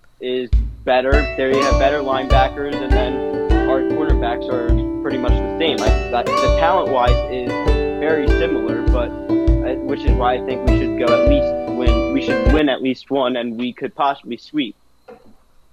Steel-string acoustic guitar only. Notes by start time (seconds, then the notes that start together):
1.12 E2 F#4
1.51 B3
1.62 D4
1.71 E3
2.12 F#4
2.31 B2
2.73 D4
2.92 E3 G3
3.33 D4
3.50 E2 E4
3.90 D4
4.10 E3
4.51 E4
4.69 B2
5.10 D4
5.28 E3 G3
5.67 B3
5.78 D4
5.86 E2 F#4
6.27 B3
6.37 D4
6.45 E3
6.86 F#4
7.05 B2
7.47 D4
7.65 E3 G3
8.09 D4
8.25 E2 E4
8.68 D4
8.86 E3
9.29 E4
9.48 B2
9.89 D4
10.07 E3 G3
10.50 D4
10.68 A2 E4
11.08 B3
11.26 E3
11.67 E4
11.86 E2
12.27 B3
12.45 E3 G3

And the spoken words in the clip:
is better. There you have better linebackers, and then our cornerbacks are pretty much the same. I the talent wise is very similar, but Uh, which is why I think we should go at least win. We should win at least one, and we could possibly sweep.